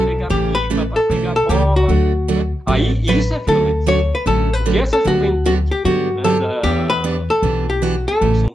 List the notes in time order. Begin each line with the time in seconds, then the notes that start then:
Already playing: B1 A4
0.30 A1 C#3 E3 A3 C#4 G4 A4
0.55 B4
0.70 C#3 E3 A3 C#4 A4
0.96 A4
1.10 B1 C#3 E3 A3 C#4 A4
1.36 A4
1.49 C#2 C#3 E3 A3 C#4 G4 A4
1.76 F#4
1.88 D2 D3 F#3 A3 D4 F#4
2.28 D3 F#3 A3 D4 F#4
2.67 A1 D3 F#3 A3 D4 F#4
3.07 D3 F#3 A3 D4 F#4 B4
3.47 D2 D3 F#3 A3 C#4 F#4 A4
3.86 D3 F#3 A3 C#4 F#4 C#5
4.15 B4
4.26 A1 D3 F#3 A3 C#4 F#4 A4
4.53 B4
4.66 D3 F#3 A3 C#4 F#4
4.93 A4
5.05 D2 D3 F#3 B3 D4 F#4 G4
5.46 D3 F#3 B3 D4 F#4 G4
5.71 G4
5.85 G2 D3 F#3 B3 D4 F#4 G4
6.24 D3 F#3 B3 D4 G4 A4
6.63 E2 E3 B3 D4 G4
6.90 B4
7.04 E3 B3 D4 G4
7.30 A4
7.42 B1 E3 B3 D4 G4
7.70 G4
7.82 E3 B3 D4 F#4 G4
8.08 A4
8.21 A1 C#3 E3 A3 C#4 A4